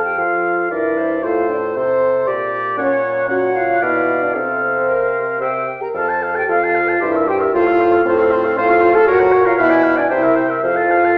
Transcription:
Already playing: F2 C5 F5
0.04 G4 G5
0.18 F3 F4 A4 F5
0.71 G2 E4 A#4 D5 E5
0.98 C5
1.22 A2 F4 A4 C5 F5
1.49 D4 D5
1.76 C3 C4 A4 C5
2.27 A#2 G4 D5
2.78 A#2 C#4 C#5 F#5
3.29 F#4 C#5 F#5
3.56 F4 F5
3.82 B2 E4 D5 E5 F5
4.22 D4 D5
4.34 C3 C4 A4 C5 F5
4.88 A#4
5.40 C3 G4 C5 E5 G5
5.82 A#4 A#5
5.94 F2 A4 F5 A5
6.08 C5 A5
6.21 A4 F5
6.35 G4 C5 G5 A5
6.48 F2 F4 A4 F5
6.60 C5 A5
6.74 A4 F5
6.87 C5 A5
7.00 G2 E4 G4 C5 E5
7.12 A#4 E5
7.26 G4 C5 G5
7.39 A#4 E5
7.53 A2 F4 C5 F5
7.66 A4 F5
7.79 F4 C5
7.92 A4 F5
8.05 A2 C4 F4 C5
8.18 A4 F5
8.32 F4 C5
8.45 A4 F5
8.57 A2 F4 C5 F5
8.70 A4 F5
8.81 F4 C5
8.93 A4 F5 A5
9.07 A#2 F#4 A#4 C#5 F#5
9.19 A#4 C#5
9.32 A#4 C#5
9.45 F4 A#4 C#5 F5
9.57 B2 E4 B4 E5 F5
9.70 D5 G#5
9.82 B4 F5
9.96 D4 D5 G#5
10.10 C3 E4 C5 E5 G5
10.23 A#4 E5
10.36 C5 G5
10.49 A#4 E5
10.63 F2 F4 C5 F5
10.76 A4 A5
10.90 C5 F5
11.05 A4 A5

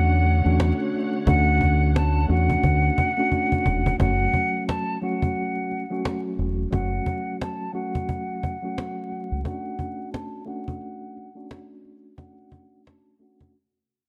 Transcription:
Already playing: E2 D3 A3 C#4 D4 F#4 C#5 F#5
0.26 cajon slap
0.44 E2 A3 C#4 D4 F#4
0.60 cajon slap
0.94 cajon slap
1.26 D2 A3 C#4 D4 F#4 F#5, cajon bass
1.61 cajon bass
1.95 A5, cajon slap
2.28 E2 A3 C#4 D4 F#4 F#5, cajon slap
2.50 cajon bass
2.63 D2, cajon bass, cajon slap
2.98 cajon bass
3.17 A3 C#4 D4 F#4
3.32 cajon bass, cajon slap
3.52 cajon bass
3.66 E1, cajon bass
3.86 cajon bass
3.98 F#1 F#3 A3 C#4 F#4 F#5, cajon bass
4.34 cajon bass
4.68 A5, cajon slap
5.01 F#3 A3 C#4 F#4 F#5, cajon slap
5.22 cajon bass
5.36 cajon slap
5.71 cajon slap
5.90 F#3 A3 C#4 F#4
6.05 cajon slap
6.39 E1, cajon slap
6.71 F#1 F#3 A3 C#4 F#4 F#5, cajon bass
7.06 cajon bass
7.41 A5, cajon slap
7.73 F#3 A3 C#4 F#4 F#5, cajon slap
7.95 cajon bass
8.09 cajon bass, cajon slap
8.43 cajon bass
8.62 F#3 A3 C#4 F#4
8.78 cajon slap
9.12 cajon slap
9.32 C#2
9.44 A3 C#4 D4 F#4 F#5, cajon bass
9.79 cajon bass
10.13 A5, cajon slap
10.45 A3 C#4 D4 F#4 F#5, cajon slap
10.68 cajon bass
10.81 cajon slap
11.17 cajon slap
11.35 A3 C#4 D4 F#4
11.51 cajon slap
11.84 cajon slap
12.17 A3 C#4 D4 F#4 F#5, cajon bass
12.52 cajon bass
12.86 A5, cajon slap
13.19 A3 C#4 D4 F#4 F#5, cajon slap
13.41 cajon bass

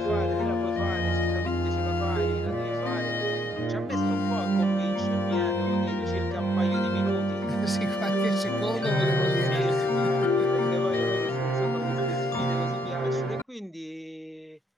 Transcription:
Already playing: D3 A#3 F4 G#4 C5
0.04 F2 G#4
0.40 A#3 D5
0.76 F2 D#5
0.93 F2
1.09 F4
1.44 F2 D#3 G#3 C4 F4 F5
2.16 G#4
2.50 A#2 D5
2.85 C4 D#5
3.21 G#4
3.56 A#2 D#4
3.90 G2 A#3 D4 F4 F5 C6
3.95 F3 G4
4.25 A#4
4.44 G3
4.63 D5
4.95 G2 A#3
5.31 F4 C5 A#5
5.50 G2
5.66 A#3
5.88 A#4
6.02 F2 A#4
6.31 D5
6.37 G2 C5
6.72 A#3 F6
6.90 G2
7.07 G4 D5
7.42 G2 A#3 D5
7.95 G3
8.13 G4
8.47 A#2 C4
8.82 C3 D3 F4 G4 G6
8.87 D#5
9.18 A#4
9.36 C3
9.56 F5
9.87 C3 A#3 F6
10.23 F4 D5
10.41 C3
10.59 A#3
10.93 A#2 A#4 D#5
11.28 C3 F5
11.64 A#3
11.81 C3
11.98 G4
12.32 C3 A#3 D6
12.87 C3
13.05 G4

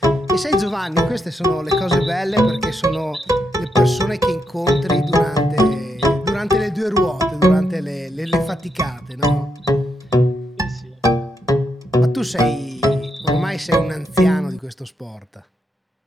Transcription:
0.03 C#3 E4
0.30 F#4
0.53 G4
0.97 E3 A4
1.45 F#4
1.71 G4
1.91 C#3 A4
2.37 A2 B4
2.63 A4
2.84 C#5
3.30 B4
3.55 A4
3.76 B2 G#4
4.01 A4
4.22 B4
4.67 C#3 A4
4.90 D3
5.13 E3 G#4
5.37 D3
5.58 A2 F#4
6.03 C#3 E4
6.28 A4
6.51 G4
6.97 F#4
7.21 E4
7.42 F#3 C#5
8.33 E3
8.80 C#6
9.23 D3 B5
9.68 C#3
10.13 B2
10.60 A5
11.04 A#2 G5
11.49 C#3
11.94 B2
12.39 A#2 F#5
12.83 C#3 E5
13.28 D3
13.72 E3 C#5
14.18 F#3

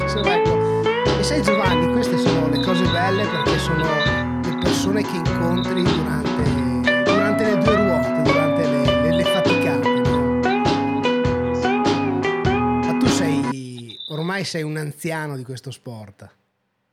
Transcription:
Already playing: C#2 A2 F#3 C#5
0.24 A2 E3 A4, closed hi-hat
0.45 A1 A2 E3, kick, closed hi-hat
0.83 A2 E3 B4, closed hi-hat
1.05 C#2 A2 F#3, kick, snare, closed hi-hat
1.43 A2 E3, closed hi-hat
1.48 C#5
1.63 E1 E2 A#4, kick, closed hi-hat
1.67 B2 B4
2.03 E2 B2, snare, closed hi-hat
2.25 B1 E2 C#3, snare, closed hi-hat
2.63 E2 B2, closed hi-hat
2.68 C#5
2.84 A1 A2 E3 B4, kick, closed hi-hat
3.07 C#5
3.23 A2 E3, closed hi-hat
3.28 B4
3.45 C#2 A2 F#3 C#5, kick, snare, closed hi-hat
3.67 B4
3.84 A2 E3, snare, closed hi-hat
3.88 D5
4.06 E1 E2 B2, kick, closed hi-hat
4.43 E2 B2, closed hi-hat
4.65 G#1 E2 C#3, snare, closed hi-hat
5.04 E2 B2, closed hi-hat
5.25 B1 B2 F#3, kick, closed hi-hat
5.64 B2 F#3, closed hi-hat
5.85 D#2 B2 G#3, kick, snare, closed hi-hat
6.25 B2 F#3, snare
6.39 floor tom
6.46 E1 E2 B2, kick, snare, closed hi-hat
6.84 E2 B2 D5, closed hi-hat
7.06 G#1 E2 C#3 E5, snare, closed hi-hat
7.44 E2 B2, closed hi-hat
7.55 D5
7.65 E1 E2 B2 E5, kick, snare, closed hi-hat
8.03 E2 B2, closed hi-hat
8.25 G#1 E2 C#3, kick, snare, closed hi-hat
8.29 D5
8.63 E2 B2, snare, closed hi-hat
8.85 E1 E2 B2 D5, kick, snare, closed hi-hat
9.23 E2 B2 D5, snare, closed hi-hat
9.45 G#1 E2 C#3, snare, closed hi-hat
9.50 B4
9.82 E2 B2 B4, closed hi-hat
10.05 E1 E2 B2, kick, snare, closed hi-hat
10.43 E2 B2 G#4, closed hi-hat
10.65 G#1 E2 C#3, kick, snare, closed hi-hat
11.02 E2 B2 B4, snare, closed hi-hat
11.24 E1 E2 B2, kick, closed hi-hat
11.62 E2 B2 G#4, closed hi-hat
11.84 G#1 E2 C#3, snare, closed hi-hat
12.12 F#4
12.22 E2 B2 G4, closed hi-hat
12.45 E1 E2 B2 G#4, kick, closed hi-hat
12.83 E2 B2, closed hi-hat
13.05 G#1 E2 C#3, kick, snare, closed hi-hat
13.43 E2 B2 B4, closed hi-hat

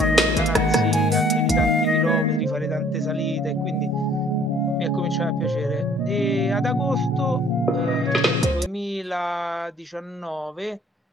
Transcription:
Already playing: D#3 G#3 A#3
0.00 G#1 D#4 D#5
0.18 A#1 D#5, snare, closed hi-hat
0.36 G#1 D#3 F5, closed hi-hat
0.46 closed hi-hat
0.55 G#1 G#3 F#5, cross-stick, closed hi-hat
0.74 G#2 A#3, cross-stick, closed hi-hat
0.93 D#3 G#5, closed hi-hat
1.11 G#3 F#5, open hi-hat
1.30 A#3, closed hi-hat
1.49 F#1 D#4 F5, closed hi-hat
1.58 G#1
1.68 D#5
1.86 D#3 D#5
2.05 G#3 C#5
2.24 A#3
2.43 C#3 C5, closed hi-hat
2.61 F3 C#5, closed hi-hat
2.80 G#3, closed hi-hat
2.99 C#4 D#5
3.18 C#5, closed hi-hat
3.36 C#3 F5
3.55 F3 F#5, closed hi-hat
3.74 G#3, closed hi-hat
3.93 C#3 G#5, closed hi-hat
4.11 F3 F#5, closed hi-hat
4.30 G#3, closed hi-hat
4.49 C#4 F5
4.68 C#5, closed hi-hat
4.87 C#3 G#5
5.05 F3, closed hi-hat
5.24 G#3, closed hi-hat
5.43 A#2 C5, closed hi-hat
5.61 C#3 C#5, closed hi-hat
5.80 F3, closed hi-hat
5.99 A#3 D#5
6.18 C#4, closed hi-hat
6.37 A#2 F5
6.55 C#3 F#5, closed hi-hat
6.74 F3, closed hi-hat
6.93 A#2 G#5, closed hi-hat
7.12 C#3 F#5, closed hi-hat
7.21 closed hi-hat
7.30 F3, closed hi-hat
7.49 A#3 F5
7.68 C#4, snare, closed hi-hat
7.86 A#2 D#5
8.05 C#3 C#5, closed hi-hat
8.12 snare, closed hi-hat
8.18 closed hi-hat
8.24 F3, snare, closed hi-hat
8.43 C#2 C5, closed hi-hat
8.62 C#5, closed hi-hat

